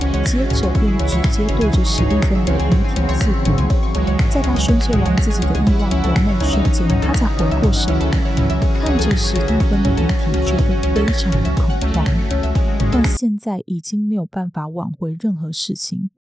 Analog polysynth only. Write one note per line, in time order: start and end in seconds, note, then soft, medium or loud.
0.01 0.65 C#4 loud
0.75 1.64 E4 loud
1.73 2.38 D#4 loud
2.47 3.85 C4 loud
3.95 4.59 G#3 loud
4.68 5.57 G#3 loud
5.67 6.31 E4 loud
6.41 7.79 D#4 loud
7.88 8.52 E4 loud
8.62 9.51 G#4 loud
9.60 10.24 C#4 loud
10.34 11.72 C#4 loud
11.81 12.46 A3 loud
12.55 13.17 G#3 loud